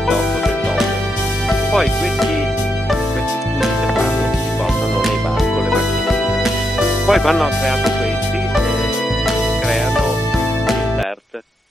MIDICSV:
0, 0, Header, 1, 6, 480
1, 0, Start_track
1, 0, Key_signature, 0, "minor"
1, 0, Tempo, 705882
1, 71, Time_signature, 4, 2, 24, 8
1, 7499, End_track
2, 0, Start_track
2, 0, Title_t, "Violin section"
2, 0, Program_c, 0, 48
2, 0, Note_on_c, 0, 67, 86
2, 0, Note_on_c, 0, 79, 94
2, 1963, Note_off_c, 0, 67, 0
2, 1963, Note_off_c, 0, 79, 0
2, 1992, Note_on_c, 0, 81, 90
2, 1993, Note_on_c, 0, 69, 83
2, 3167, Note_off_c, 0, 81, 0
2, 3168, Note_off_c, 0, 69, 0
2, 3187, Note_on_c, 0, 84, 95
2, 3190, Note_on_c, 0, 72, 79
2, 3659, Note_off_c, 0, 84, 0
2, 3661, Note_off_c, 0, 72, 0
2, 3667, Note_on_c, 0, 83, 90
2, 3671, Note_on_c, 0, 71, 90
2, 4845, Note_off_c, 0, 83, 0
2, 4846, Note_off_c, 0, 71, 0
2, 4871, Note_on_c, 0, 67, 84
2, 4873, Note_on_c, 0, 79, 97
2, 5811, Note_off_c, 0, 67, 0
2, 5812, Note_off_c, 0, 79, 0
2, 5828, Note_on_c, 0, 83, 93
2, 5829, Note_on_c, 0, 71, 80
2, 6535, Note_off_c, 0, 71, 0
2, 6535, Note_off_c, 0, 83, 0
2, 6546, Note_on_c, 0, 69, 86
2, 6546, Note_on_c, 0, 81, 102
2, 7488, Note_off_c, 0, 69, 0
2, 7488, Note_off_c, 0, 81, 0
2, 7499, End_track
3, 0, Start_track
3, 0, Title_t, "Upright piano"
3, 0, Program_c, 1, 0
3, 0, Control_c, 1, 64, 127
3, 0, Note_on_c, 1, 64, 57
3, 0, Note_on_c, 1, 69, 77
3, 51, Note_on_c, 1, 71, 89
3, 65, Note_on_c, 1, 55, 53
3, 68, Note_on_c, 1, 59, 47
3, 71, Note_off_c, 1, 69, 0
3, 74, Note_off_c, 1, 64, 0
3, 74, Note_on_c, 1, 64, 72
3, 294, Note_on_c, 1, 76, 91
3, 297, Note_off_c, 1, 64, 0
3, 309, Note_off_c, 1, 71, 0
3, 317, Note_on_c, 1, 67, 69
3, 525, Note_off_c, 1, 76, 0
3, 528, Note_on_c, 1, 74, 92
3, 537, Note_off_c, 1, 67, 0
3, 551, Note_on_c, 1, 67, 73
3, 1004, Note_off_c, 1, 67, 0
3, 1009, Note_on_c, 1, 76, 96
3, 1033, Note_on_c, 1, 67, 77
3, 1034, Note_off_c, 1, 74, 0
3, 1473, Note_off_c, 1, 76, 0
3, 1485, Note_off_c, 1, 67, 0
3, 1488, Note_on_c, 1, 76, 98
3, 1511, Note_on_c, 1, 67, 75
3, 1961, Note_off_c, 1, 55, 0
3, 1963, Note_off_c, 1, 59, 0
3, 1964, Note_off_c, 1, 67, 0
3, 1970, Note_on_c, 1, 74, 100
3, 1985, Note_on_c, 1, 57, 55
3, 1990, Note_on_c, 1, 60, 54
3, 1992, Note_on_c, 1, 64, 64
3, 1992, Note_on_c, 1, 69, 81
3, 1994, Note_off_c, 1, 76, 0
3, 1998, Control_c, 1, 64, 0
3, 2107, Control_c, 1, 64, 127
3, 2433, Note_off_c, 1, 74, 0
3, 2444, Note_off_c, 1, 69, 0
3, 2452, Note_on_c, 1, 72, 85
3, 2464, Note_off_c, 1, 64, 0
3, 2474, Note_on_c, 1, 64, 65
3, 2681, Note_off_c, 1, 57, 0
3, 2683, Note_off_c, 1, 60, 0
3, 2692, Note_on_c, 1, 76, 100
3, 2696, Note_off_c, 1, 64, 0
3, 2707, Note_on_c, 1, 57, 48
3, 2707, Note_on_c, 1, 60, 45
3, 2709, Note_off_c, 1, 72, 0
3, 2712, Note_on_c, 1, 64, 52
3, 2712, Note_on_c, 1, 67, 78
3, 2925, Note_off_c, 1, 57, 0
3, 2925, Note_off_c, 1, 60, 0
3, 2927, Note_off_c, 1, 64, 0
3, 3634, Note_off_c, 1, 76, 0
3, 3644, Note_off_c, 1, 67, 0
3, 3650, Note_on_c, 1, 69, 73
3, 3673, Note_on_c, 1, 64, 56
3, 3680, Control_c, 1, 64, 0
3, 3798, Control_c, 1, 64, 127
3, 3889, Note_on_c, 1, 71, 95
3, 3895, Note_off_c, 1, 64, 0
3, 3901, Note_on_c, 1, 55, 56
3, 3904, Note_on_c, 1, 59, 51
3, 3908, Note_off_c, 1, 69, 0
3, 3909, Note_on_c, 1, 64, 72
3, 4129, Note_on_c, 1, 76, 89
3, 4133, Note_off_c, 1, 64, 0
3, 4147, Note_off_c, 1, 71, 0
3, 4153, Note_on_c, 1, 67, 72
3, 4604, Note_off_c, 1, 67, 0
3, 4611, Note_on_c, 1, 74, 87
3, 4634, Note_off_c, 1, 76, 0
3, 4635, Note_on_c, 1, 65, 66
3, 4851, Note_on_c, 1, 76, 100
3, 4856, Note_off_c, 1, 65, 0
3, 4868, Note_off_c, 1, 74, 0
3, 4873, Note_on_c, 1, 67, 75
3, 5322, Note_off_c, 1, 76, 0
3, 5324, Note_off_c, 1, 67, 0
3, 5332, Note_on_c, 1, 76, 94
3, 5355, Note_on_c, 1, 67, 78
3, 5798, Note_off_c, 1, 55, 0
3, 5800, Note_off_c, 1, 59, 0
3, 5805, Note_off_c, 1, 67, 0
3, 5812, Note_on_c, 1, 74, 96
3, 5825, Note_on_c, 1, 57, 53
3, 5828, Note_on_c, 1, 60, 53
3, 5832, Note_on_c, 1, 64, 64
3, 5834, Note_on_c, 1, 69, 70
3, 5836, Note_off_c, 1, 76, 0
3, 5837, Control_c, 1, 64, 0
3, 5948, Control_c, 1, 64, 127
3, 6146, Note_off_c, 1, 57, 0
3, 6148, Note_off_c, 1, 60, 0
3, 6150, Note_off_c, 1, 64, 0
3, 6274, Note_off_c, 1, 74, 0
3, 6285, Note_off_c, 1, 69, 0
3, 6295, Note_on_c, 1, 76, 93
3, 6316, Note_on_c, 1, 69, 73
3, 6755, Note_off_c, 1, 76, 0
3, 6765, Note_off_c, 1, 69, 0
3, 6770, Note_on_c, 1, 74, 91
3, 6791, Note_on_c, 1, 69, 78
3, 7026, Note_on_c, 1, 57, 49
3, 7029, Note_on_c, 1, 60, 47
3, 7032, Note_on_c, 1, 64, 54
3, 7243, Note_off_c, 1, 69, 0
3, 7244, Note_off_c, 1, 57, 0
3, 7245, Note_off_c, 1, 60, 0
3, 7247, Note_off_c, 1, 64, 0
3, 7254, Note_on_c, 1, 76, 94
3, 7272, Note_on_c, 1, 67, 74
3, 7274, Note_off_c, 1, 74, 0
3, 7499, Note_off_c, 1, 67, 0
3, 7499, Note_off_c, 1, 76, 0
3, 7499, End_track
4, 0, Start_track
4, 0, Title_t, "Tonewheel organ"
4, 0, Program_c, 2, 16
4, 0, Note_on_c, 2, 52, 69
4, 0, Note_on_c, 2, 59, 58
4, 0, Note_on_c, 2, 67, 68
4, 1968, Note_off_c, 2, 52, 0
4, 1968, Note_off_c, 2, 59, 0
4, 1968, Note_off_c, 2, 67, 0
4, 1989, Note_on_c, 2, 48, 65
4, 1990, Note_on_c, 2, 64, 75
4, 1991, Note_on_c, 2, 57, 61
4, 3653, Note_off_c, 2, 48, 0
4, 3653, Note_off_c, 2, 64, 0
4, 3654, Note_off_c, 2, 57, 0
4, 3667, Note_on_c, 2, 55, 63
4, 3669, Note_on_c, 2, 67, 77
4, 3671, Note_on_c, 2, 59, 58
4, 5806, Note_off_c, 2, 55, 0
4, 5808, Note_off_c, 2, 59, 0
4, 5808, Note_off_c, 2, 67, 0
4, 5831, Note_on_c, 2, 64, 79
4, 5833, Note_on_c, 2, 48, 67
4, 5833, Note_on_c, 2, 57, 66
4, 7493, Note_off_c, 2, 64, 0
4, 7494, Note_off_c, 2, 48, 0
4, 7494, Note_off_c, 2, 57, 0
4, 7499, End_track
5, 0, Start_track
5, 0, Title_t, "Picked electric bass"
5, 0, Program_c, 3, 34
5, 0, Note_on_c, 3, 31, 99
5, 224, Note_off_c, 3, 31, 0
5, 430, Note_on_c, 3, 31, 95
5, 529, Note_off_c, 3, 31, 0
5, 549, Note_on_c, 3, 31, 99
5, 747, Note_off_c, 3, 31, 0
5, 790, Note_on_c, 3, 31, 100
5, 987, Note_off_c, 3, 31, 0
5, 1029, Note_on_c, 3, 31, 87
5, 1227, Note_off_c, 3, 31, 0
5, 1271, Note_on_c, 3, 31, 97
5, 1468, Note_off_c, 3, 31, 0
5, 1507, Note_on_c, 3, 31, 91
5, 1705, Note_off_c, 3, 31, 0
5, 1749, Note_on_c, 3, 31, 91
5, 1990, Note_off_c, 3, 31, 0
5, 1990, Note_on_c, 3, 33, 100
5, 2187, Note_off_c, 3, 33, 0
5, 2348, Note_on_c, 3, 33, 96
5, 2448, Note_off_c, 3, 33, 0
5, 2470, Note_on_c, 3, 33, 97
5, 2667, Note_off_c, 3, 33, 0
5, 2707, Note_on_c, 3, 33, 100
5, 2905, Note_off_c, 3, 33, 0
5, 2949, Note_on_c, 3, 33, 98
5, 3147, Note_off_c, 3, 33, 0
5, 3189, Note_on_c, 3, 33, 104
5, 3386, Note_off_c, 3, 33, 0
5, 3426, Note_on_c, 3, 33, 103
5, 3669, Note_on_c, 3, 31, 99
5, 3679, Note_off_c, 3, 33, 0
5, 4063, Note_off_c, 3, 31, 0
5, 4269, Note_on_c, 3, 31, 99
5, 4368, Note_off_c, 3, 31, 0
5, 4390, Note_on_c, 3, 31, 98
5, 4587, Note_off_c, 3, 31, 0
5, 4628, Note_on_c, 3, 31, 106
5, 4825, Note_off_c, 3, 31, 0
5, 4868, Note_on_c, 3, 31, 92
5, 5066, Note_off_c, 3, 31, 0
5, 5107, Note_on_c, 3, 31, 96
5, 5305, Note_off_c, 3, 31, 0
5, 5346, Note_on_c, 3, 31, 100
5, 5544, Note_off_c, 3, 31, 0
5, 5586, Note_on_c, 3, 31, 89
5, 5830, Note_off_c, 3, 31, 0
5, 5830, Note_on_c, 3, 33, 100
5, 6027, Note_off_c, 3, 33, 0
5, 6188, Note_on_c, 3, 33, 100
5, 6287, Note_off_c, 3, 33, 0
5, 6310, Note_on_c, 3, 33, 99
5, 6507, Note_off_c, 3, 33, 0
5, 6550, Note_on_c, 3, 33, 97
5, 6746, Note_off_c, 3, 33, 0
5, 6790, Note_on_c, 3, 33, 102
5, 6987, Note_off_c, 3, 33, 0
5, 7030, Note_on_c, 3, 33, 101
5, 7226, Note_off_c, 3, 33, 0
5, 7271, Note_on_c, 3, 33, 104
5, 7499, Note_off_c, 3, 33, 0
5, 7499, End_track
6, 0, Start_track
6, 0, Title_t, "Drums"
6, 69, Note_on_c, 9, 44, 61
6, 69, Note_on_c, 9, 46, 97
6, 137, Note_off_c, 9, 44, 0
6, 137, Note_off_c, 9, 46, 0
6, 306, Note_on_c, 9, 46, 79
6, 308, Note_on_c, 9, 44, 65
6, 311, Note_on_c, 9, 36, 100
6, 374, Note_off_c, 9, 46, 0
6, 376, Note_off_c, 9, 44, 0
6, 379, Note_off_c, 9, 36, 0
6, 428, Note_on_c, 9, 38, 36
6, 496, Note_off_c, 9, 38, 0
6, 546, Note_on_c, 9, 38, 109
6, 546, Note_on_c, 9, 44, 61
6, 546, Note_on_c, 9, 46, 70
6, 551, Note_on_c, 9, 39, 90
6, 614, Note_off_c, 9, 38, 0
6, 614, Note_off_c, 9, 44, 0
6, 614, Note_off_c, 9, 46, 0
6, 619, Note_off_c, 9, 39, 0
6, 789, Note_on_c, 9, 44, 63
6, 791, Note_on_c, 9, 46, 67
6, 857, Note_off_c, 9, 44, 0
6, 859, Note_off_c, 9, 46, 0
6, 1029, Note_on_c, 9, 44, 59
6, 1030, Note_on_c, 9, 36, 97
6, 1031, Note_on_c, 9, 46, 85
6, 1097, Note_off_c, 9, 44, 0
6, 1098, Note_off_c, 9, 36, 0
6, 1099, Note_off_c, 9, 46, 0
6, 1271, Note_on_c, 9, 44, 62
6, 1272, Note_on_c, 9, 36, 90
6, 1273, Note_on_c, 9, 46, 64
6, 1339, Note_off_c, 9, 44, 0
6, 1340, Note_off_c, 9, 36, 0
6, 1341, Note_off_c, 9, 46, 0
6, 1508, Note_on_c, 9, 44, 60
6, 1508, Note_on_c, 9, 46, 84
6, 1509, Note_on_c, 9, 38, 99
6, 1514, Note_on_c, 9, 39, 83
6, 1576, Note_off_c, 9, 44, 0
6, 1576, Note_off_c, 9, 46, 0
6, 1577, Note_off_c, 9, 38, 0
6, 1582, Note_off_c, 9, 39, 0
6, 1748, Note_on_c, 9, 46, 72
6, 1750, Note_on_c, 9, 44, 62
6, 1816, Note_off_c, 9, 46, 0
6, 1818, Note_off_c, 9, 44, 0
6, 1989, Note_on_c, 9, 44, 64
6, 1989, Note_on_c, 9, 46, 97
6, 1991, Note_on_c, 9, 36, 108
6, 2057, Note_off_c, 9, 44, 0
6, 2057, Note_off_c, 9, 46, 0
6, 2059, Note_off_c, 9, 36, 0
6, 2228, Note_on_c, 9, 46, 81
6, 2230, Note_on_c, 9, 44, 65
6, 2296, Note_off_c, 9, 46, 0
6, 2298, Note_off_c, 9, 44, 0
6, 2468, Note_on_c, 9, 38, 111
6, 2468, Note_on_c, 9, 44, 57
6, 2468, Note_on_c, 9, 46, 70
6, 2473, Note_on_c, 9, 39, 94
6, 2536, Note_off_c, 9, 38, 0
6, 2536, Note_off_c, 9, 44, 0
6, 2536, Note_off_c, 9, 46, 0
6, 2541, Note_off_c, 9, 39, 0
6, 2707, Note_on_c, 9, 44, 68
6, 2709, Note_on_c, 9, 46, 67
6, 2775, Note_off_c, 9, 44, 0
6, 2777, Note_off_c, 9, 46, 0
6, 2948, Note_on_c, 9, 44, 63
6, 2950, Note_on_c, 9, 36, 92
6, 2950, Note_on_c, 9, 46, 81
6, 3016, Note_off_c, 9, 44, 0
6, 3018, Note_off_c, 9, 36, 0
6, 3018, Note_off_c, 9, 46, 0
6, 3187, Note_on_c, 9, 44, 60
6, 3190, Note_on_c, 9, 36, 85
6, 3190, Note_on_c, 9, 46, 64
6, 3255, Note_off_c, 9, 44, 0
6, 3258, Note_off_c, 9, 36, 0
6, 3258, Note_off_c, 9, 46, 0
6, 3429, Note_on_c, 9, 44, 60
6, 3429, Note_on_c, 9, 46, 78
6, 3430, Note_on_c, 9, 38, 105
6, 3435, Note_on_c, 9, 39, 92
6, 3497, Note_off_c, 9, 44, 0
6, 3497, Note_off_c, 9, 46, 0
6, 3498, Note_off_c, 9, 38, 0
6, 3503, Note_off_c, 9, 39, 0
6, 3667, Note_on_c, 9, 46, 72
6, 3668, Note_on_c, 9, 44, 64
6, 3669, Note_on_c, 9, 36, 106
6, 3735, Note_off_c, 9, 46, 0
6, 3736, Note_off_c, 9, 44, 0
6, 3737, Note_off_c, 9, 36, 0
6, 3907, Note_on_c, 9, 44, 62
6, 3907, Note_on_c, 9, 46, 95
6, 3975, Note_off_c, 9, 44, 0
6, 3975, Note_off_c, 9, 46, 0
6, 4148, Note_on_c, 9, 46, 80
6, 4149, Note_on_c, 9, 36, 96
6, 4150, Note_on_c, 9, 44, 64
6, 4216, Note_off_c, 9, 46, 0
6, 4217, Note_off_c, 9, 36, 0
6, 4218, Note_off_c, 9, 44, 0
6, 4388, Note_on_c, 9, 38, 107
6, 4388, Note_on_c, 9, 44, 65
6, 4388, Note_on_c, 9, 46, 64
6, 4393, Note_on_c, 9, 39, 92
6, 4456, Note_off_c, 9, 38, 0
6, 4456, Note_off_c, 9, 44, 0
6, 4456, Note_off_c, 9, 46, 0
6, 4461, Note_off_c, 9, 39, 0
6, 4630, Note_on_c, 9, 44, 69
6, 4632, Note_on_c, 9, 46, 69
6, 4698, Note_off_c, 9, 44, 0
6, 4700, Note_off_c, 9, 46, 0
6, 4866, Note_on_c, 9, 44, 61
6, 4869, Note_on_c, 9, 36, 93
6, 4869, Note_on_c, 9, 46, 88
6, 4934, Note_off_c, 9, 44, 0
6, 4937, Note_off_c, 9, 36, 0
6, 4937, Note_off_c, 9, 46, 0
6, 5110, Note_on_c, 9, 44, 62
6, 5112, Note_on_c, 9, 46, 62
6, 5178, Note_off_c, 9, 44, 0
6, 5180, Note_off_c, 9, 46, 0
6, 5346, Note_on_c, 9, 46, 75
6, 5347, Note_on_c, 9, 44, 60
6, 5348, Note_on_c, 9, 38, 109
6, 5352, Note_on_c, 9, 39, 91
6, 5414, Note_off_c, 9, 46, 0
6, 5415, Note_off_c, 9, 44, 0
6, 5416, Note_off_c, 9, 38, 0
6, 5420, Note_off_c, 9, 39, 0
6, 5588, Note_on_c, 9, 46, 76
6, 5589, Note_on_c, 9, 44, 66
6, 5656, Note_off_c, 9, 46, 0
6, 5657, Note_off_c, 9, 44, 0
6, 5827, Note_on_c, 9, 44, 63
6, 5827, Note_on_c, 9, 46, 93
6, 5830, Note_on_c, 9, 36, 108
6, 5895, Note_off_c, 9, 44, 0
6, 5895, Note_off_c, 9, 46, 0
6, 5898, Note_off_c, 9, 36, 0
6, 6068, Note_on_c, 9, 46, 82
6, 6070, Note_on_c, 9, 44, 64
6, 6136, Note_off_c, 9, 46, 0
6, 6138, Note_off_c, 9, 44, 0
6, 6311, Note_on_c, 9, 38, 114
6, 6311, Note_on_c, 9, 44, 62
6, 6311, Note_on_c, 9, 46, 67
6, 6315, Note_on_c, 9, 39, 91
6, 6379, Note_off_c, 9, 38, 0
6, 6379, Note_off_c, 9, 44, 0
6, 6379, Note_off_c, 9, 46, 0
6, 6383, Note_off_c, 9, 39, 0
6, 6552, Note_on_c, 9, 44, 67
6, 6554, Note_on_c, 9, 46, 73
6, 6620, Note_off_c, 9, 44, 0
6, 6622, Note_off_c, 9, 46, 0
6, 6791, Note_on_c, 9, 36, 99
6, 6791, Note_on_c, 9, 44, 66
6, 6793, Note_on_c, 9, 46, 90
6, 6859, Note_off_c, 9, 36, 0
6, 6859, Note_off_c, 9, 44, 0
6, 6861, Note_off_c, 9, 46, 0
6, 7030, Note_on_c, 9, 36, 90
6, 7030, Note_on_c, 9, 44, 63
6, 7032, Note_on_c, 9, 46, 67
6, 7098, Note_off_c, 9, 36, 0
6, 7098, Note_off_c, 9, 44, 0
6, 7100, Note_off_c, 9, 46, 0
6, 7267, Note_on_c, 9, 44, 62
6, 7267, Note_on_c, 9, 46, 82
6, 7268, Note_on_c, 9, 38, 109
6, 7273, Note_on_c, 9, 39, 80
6, 7335, Note_off_c, 9, 44, 0
6, 7335, Note_off_c, 9, 46, 0
6, 7336, Note_off_c, 9, 38, 0
6, 7341, Note_off_c, 9, 39, 0
6, 7499, End_track
0, 0, End_of_file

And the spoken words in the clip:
gioco del topo. Poi questi, questi studi che fanno li portano nei bar con le macchinette. Poi quando hanno creato questi eh, creano il CERT